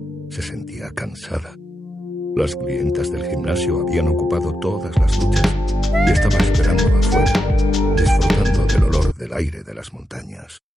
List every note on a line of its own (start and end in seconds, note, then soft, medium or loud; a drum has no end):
0.00 1.16 G3 medium
0.00 2.52 D4 medium
0.00 2.25 A4 medium
0.00 1.15 A#4 medium
1.16 6.41 F4 medium
1.47 5.85 G5 medium
1.47 5.86 A5 medium
1.57 6.30 C5 medium
4.97 6.62 G1 loud
4.97 8.78 G3 medium
4.97 kick loud
5.07 9.12 D4 medium
5.12 shaker soft
5.21 cabasa medium
5.36 claves soft
5.36 shaker medium
5.44 snare loud
5.68 cabasa medium
5.83 8.77 A#4 medium
5.83 shaker medium
5.88 9.12 A4 medium
5.93 6.14 F5 loud
6.07 claves medium
6.07 shaker soft
6.16 6.25 D5 medium
6.16 kick medium
6.16 cabasa medium
6.31 6.37 D5 medium
6.31 shaker medium
6.40 snare loud
6.54 kick loud
6.54 shaker soft
6.63 6.86 F1 medium
6.63 cabasa medium
6.63 claves soft
6.78 claves medium
6.78 shaker medium
6.87 8.29 G1 medium
6.87 kick loud
7.02 shaker soft
7.11 7.37 G5 medium
7.11 cabasa medium
7.26 kick medium
7.26 claves soft
7.26 shaker medium
7.35 snare loud
7.50 kick loud
7.59 cabasa medium
7.74 shaker medium
7.97 claves medium
7.97 shaker soft
8.06 8.16 G5 medium
8.06 kick loud
8.06 cabasa medium
8.21 8.27 G5 medium
8.21 shaker medium
8.30 8.53 F1 medium
8.30 snare loud
8.45 claves medium
8.45 shaker soft
8.54 8.76 G1 medium
8.54 cabasa medium
8.69 claves medium
8.69 shaker medium
8.76 9.12 F1 medium
8.76 9.12 F4 medium
8.76 kick loud
8.90 9.12 C5 medium
8.90 shaker soft
9.02 cabasa medium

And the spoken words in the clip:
Se sentía cansada. Las clientas del gimnasio habían ocupado todas las duchas y estaba esperando afuera, disfrutando del olor del aire de las montañas,